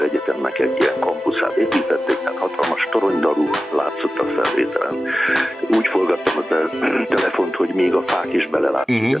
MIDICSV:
0, 0, Header, 1, 6, 480
1, 0, Start_track
1, 0, Tempo, 454545
1, 1347, Time_signature, 4, 2, 24, 8
1, 9330, End_track
2, 0, Start_track
2, 0, Title_t, "Analog synth pad"
2, 0, Program_c, 0, 89
2, 0, Note_on_c, 0, 71, 83
2, 0, Note_on_c, 0, 83, 78
2, 9330, Note_off_c, 0, 71, 0
2, 9330, Note_off_c, 0, 83, 0
2, 9330, End_track
3, 0, Start_track
3, 0, Title_t, "Harp"
3, 0, Program_c, 1, 46
3, 0, Note_on_c, 1, 69, 75
3, 0, Note_on_c, 1, 71, 82
3, 142, Note_off_c, 1, 69, 0
3, 147, Note_on_c, 1, 69, 80
3, 538, Note_on_c, 1, 72, 86
3, 601, Note_off_c, 1, 71, 0
3, 865, Note_on_c, 1, 76, 82
3, 1580, Note_off_c, 1, 72, 0
3, 1584, Note_on_c, 1, 72, 87
3, 2466, Note_off_c, 1, 69, 0
3, 2684, Note_off_c, 1, 76, 0
3, 3025, Note_on_c, 1, 76, 77
3, 3266, Note_on_c, 1, 69, 89
3, 3659, Note_on_c, 1, 67, 84
3, 3675, Note_off_c, 1, 72, 0
3, 3988, Note_on_c, 1, 64, 83
3, 4377, Note_off_c, 1, 69, 0
3, 4381, Note_on_c, 1, 69, 86
3, 4706, Note_on_c, 1, 71, 83
3, 4845, Note_off_c, 1, 76, 0
3, 5422, Note_off_c, 1, 69, 0
3, 5426, Note_on_c, 1, 69, 87
3, 6144, Note_off_c, 1, 67, 0
3, 6746, Note_off_c, 1, 64, 0
3, 6862, Note_off_c, 1, 69, 0
3, 6866, Note_on_c, 1, 69, 82
3, 6869, Note_off_c, 1, 71, 0
3, 7105, Note_on_c, 1, 71, 93
3, 7494, Note_off_c, 1, 69, 0
3, 7499, Note_on_c, 1, 69, 84
3, 7825, Note_on_c, 1, 67, 82
3, 8215, Note_off_c, 1, 71, 0
3, 8220, Note_on_c, 1, 71, 85
3, 8548, Note_on_c, 1, 74, 84
3, 9267, Note_on_c, 1, 72, 84
3, 9330, Note_off_c, 1, 67, 0
3, 9330, Note_off_c, 1, 69, 0
3, 9330, Note_off_c, 1, 71, 0
3, 9330, Note_off_c, 1, 72, 0
3, 9330, Note_off_c, 1, 74, 0
3, 9330, End_track
4, 0, Start_track
4, 0, Title_t, "String section"
4, 0, Program_c, 2, 48
4, 0, Note_on_c, 2, 69, 70
4, 0, Note_on_c, 2, 76, 72
4, 1104, Note_on_c, 2, 65, 76
4, 1210, Note_on_c, 2, 60, 80
4, 1457, Note_on_c, 2, 79, 66
4, 1999, Note_off_c, 2, 69, 0
4, 1999, Note_off_c, 2, 76, 0
4, 2078, Note_on_c, 2, 81, 77
4, 3263, Note_on_c, 2, 64, 84
4, 3266, Note_off_c, 2, 60, 0
4, 3266, Note_off_c, 2, 65, 0
4, 3570, Note_on_c, 2, 71, 78
4, 3904, Note_on_c, 2, 76, 89
4, 4048, Note_off_c, 2, 79, 0
4, 5188, Note_on_c, 2, 60, 70
4, 5416, Note_on_c, 2, 67, 79
4, 5719, Note_on_c, 2, 74, 83
4, 5870, Note_off_c, 2, 64, 0
4, 5870, Note_off_c, 2, 71, 0
4, 5871, Note_off_c, 2, 81, 0
4, 6868, Note_on_c, 2, 69, 72
4, 7648, Note_off_c, 2, 74, 0
4, 7649, Note_off_c, 2, 60, 0
4, 7649, Note_off_c, 2, 67, 0
4, 8791, Note_on_c, 2, 65, 77
4, 8973, Note_on_c, 2, 60, 78
4, 9184, Note_on_c, 2, 81, 88
4, 9330, Note_off_c, 2, 60, 0
4, 9330, Note_off_c, 2, 65, 0
4, 9330, Note_off_c, 2, 69, 0
4, 9330, Note_off_c, 2, 76, 0
4, 9330, Note_off_c, 2, 81, 0
4, 9330, End_track
5, 0, Start_track
5, 0, Title_t, "Tine electric piano"
5, 0, Program_c, 3, 4
5, 627, Note_on_c, 3, 69, 74
5, 628, Note_on_c, 3, 60, 83
5, 628, Note_on_c, 3, 67, 74
5, 628, Note_on_c, 3, 71, 90
5, 756, Note_off_c, 3, 60, 0
5, 756, Note_off_c, 3, 67, 0
5, 756, Note_off_c, 3, 69, 0
5, 756, Note_off_c, 3, 71, 0
5, 1020, Note_on_c, 3, 67, 63
5, 1020, Note_on_c, 3, 69, 65
5, 1020, Note_on_c, 3, 71, 77
5, 1021, Note_on_c, 3, 60, 70
5, 1093, Note_off_c, 3, 67, 0
5, 1093, Note_off_c, 3, 69, 0
5, 1093, Note_off_c, 3, 71, 0
5, 1094, Note_off_c, 3, 60, 0
5, 1347, Note_on_c, 3, 64, 82
5, 1347, Note_on_c, 3, 65, 77
5, 1347, Note_on_c, 3, 69, 75
5, 1348, Note_on_c, 3, 72, 87
5, 1530, Note_off_c, 3, 64, 0
5, 1530, Note_off_c, 3, 65, 0
5, 1530, Note_off_c, 3, 69, 0
5, 1530, Note_off_c, 3, 72, 0
5, 1739, Note_on_c, 3, 72, 92
5, 1740, Note_on_c, 3, 64, 87
5, 1740, Note_on_c, 3, 65, 76
5, 1740, Note_on_c, 3, 69, 76
5, 1880, Note_off_c, 3, 64, 0
5, 1880, Note_off_c, 3, 65, 0
5, 1880, Note_off_c, 3, 69, 0
5, 1880, Note_off_c, 3, 72, 0
5, 3267, Note_on_c, 3, 64, 69
5, 3267, Note_on_c, 3, 69, 69
5, 3268, Note_on_c, 3, 62, 76
5, 3268, Note_on_c, 3, 71, 82
5, 3396, Note_off_c, 3, 62, 0
5, 3396, Note_off_c, 3, 64, 0
5, 3396, Note_off_c, 3, 69, 0
5, 3396, Note_off_c, 3, 71, 0
5, 3659, Note_on_c, 3, 62, 71
5, 3659, Note_on_c, 3, 64, 66
5, 3659, Note_on_c, 3, 69, 67
5, 3659, Note_on_c, 3, 71, 78
5, 3733, Note_off_c, 3, 62, 0
5, 3733, Note_off_c, 3, 64, 0
5, 3733, Note_off_c, 3, 69, 0
5, 3733, Note_off_c, 3, 71, 0
5, 4466, Note_on_c, 3, 64, 73
5, 4466, Note_on_c, 3, 71, 89
5, 4467, Note_on_c, 3, 62, 86
5, 4467, Note_on_c, 3, 69, 80
5, 4595, Note_off_c, 3, 64, 0
5, 4595, Note_off_c, 3, 71, 0
5, 4596, Note_off_c, 3, 62, 0
5, 4596, Note_off_c, 3, 69, 0
5, 4859, Note_on_c, 3, 62, 69
5, 4859, Note_on_c, 3, 71, 76
5, 4860, Note_on_c, 3, 64, 62
5, 4860, Note_on_c, 3, 69, 63
5, 4933, Note_off_c, 3, 62, 0
5, 4933, Note_off_c, 3, 64, 0
5, 4933, Note_off_c, 3, 69, 0
5, 4933, Note_off_c, 3, 71, 0
5, 5187, Note_on_c, 3, 60, 82
5, 5187, Note_on_c, 3, 64, 74
5, 5187, Note_on_c, 3, 67, 80
5, 5187, Note_on_c, 3, 71, 95
5, 5370, Note_off_c, 3, 60, 0
5, 5370, Note_off_c, 3, 64, 0
5, 5370, Note_off_c, 3, 67, 0
5, 5370, Note_off_c, 3, 71, 0
5, 5580, Note_on_c, 3, 60, 82
5, 5580, Note_on_c, 3, 71, 91
5, 5581, Note_on_c, 3, 64, 81
5, 5581, Note_on_c, 3, 67, 80
5, 5720, Note_off_c, 3, 60, 0
5, 5720, Note_off_c, 3, 64, 0
5, 5720, Note_off_c, 3, 67, 0
5, 5720, Note_off_c, 3, 71, 0
5, 7107, Note_on_c, 3, 60, 79
5, 7107, Note_on_c, 3, 69, 72
5, 7107, Note_on_c, 3, 71, 82
5, 7108, Note_on_c, 3, 67, 70
5, 7236, Note_off_c, 3, 60, 0
5, 7236, Note_off_c, 3, 67, 0
5, 7236, Note_off_c, 3, 69, 0
5, 7236, Note_off_c, 3, 71, 0
5, 7500, Note_on_c, 3, 60, 72
5, 7500, Note_on_c, 3, 67, 67
5, 7500, Note_on_c, 3, 71, 82
5, 7501, Note_on_c, 3, 69, 66
5, 7573, Note_off_c, 3, 71, 0
5, 7574, Note_off_c, 3, 60, 0
5, 7574, Note_off_c, 3, 67, 0
5, 7574, Note_off_c, 3, 69, 0
5, 8308, Note_on_c, 3, 69, 77
5, 8308, Note_on_c, 3, 71, 96
5, 8309, Note_on_c, 3, 60, 85
5, 8309, Note_on_c, 3, 67, 77
5, 8436, Note_off_c, 3, 69, 0
5, 8436, Note_off_c, 3, 71, 0
5, 8437, Note_off_c, 3, 60, 0
5, 8437, Note_off_c, 3, 67, 0
5, 8702, Note_on_c, 3, 60, 73
5, 8702, Note_on_c, 3, 67, 65
5, 8702, Note_on_c, 3, 69, 66
5, 8702, Note_on_c, 3, 71, 76
5, 8774, Note_off_c, 3, 60, 0
5, 8775, Note_off_c, 3, 67, 0
5, 8775, Note_off_c, 3, 69, 0
5, 8775, Note_off_c, 3, 71, 0
5, 9029, Note_on_c, 3, 64, 83
5, 9029, Note_on_c, 3, 65, 79
5, 9029, Note_on_c, 3, 69, 82
5, 9030, Note_on_c, 3, 72, 95
5, 9211, Note_off_c, 3, 64, 0
5, 9211, Note_off_c, 3, 65, 0
5, 9211, Note_off_c, 3, 69, 0
5, 9211, Note_off_c, 3, 72, 0
5, 9330, End_track
6, 0, Start_track
6, 0, Title_t, "Drums"
6, 868, Note_on_c, 9, 39, 118
6, 973, Note_off_c, 9, 39, 0
6, 1827, Note_on_c, 9, 39, 111
6, 1933, Note_off_c, 9, 39, 0
6, 2220, Note_on_c, 9, 39, 53
6, 2325, Note_off_c, 9, 39, 0
6, 2787, Note_on_c, 9, 39, 113
6, 2893, Note_off_c, 9, 39, 0
6, 3747, Note_on_c, 9, 39, 106
6, 3853, Note_off_c, 9, 39, 0
6, 4707, Note_on_c, 9, 39, 107
6, 4813, Note_off_c, 9, 39, 0
6, 5667, Note_on_c, 9, 39, 107
6, 5773, Note_off_c, 9, 39, 0
6, 6061, Note_on_c, 9, 39, 53
6, 6166, Note_off_c, 9, 39, 0
6, 6628, Note_on_c, 9, 39, 106
6, 6734, Note_off_c, 9, 39, 0
6, 7588, Note_on_c, 9, 39, 109
6, 7693, Note_off_c, 9, 39, 0
6, 8549, Note_on_c, 9, 39, 107
6, 8654, Note_off_c, 9, 39, 0
6, 9330, End_track
0, 0, End_of_file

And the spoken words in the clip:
Egyetemnek egy ilyen kampuszát építették, tehát hatalmas toronydarú látszott a felvételen. Úgy forgattam a telefont, hogy még a fák is belelátszódjanak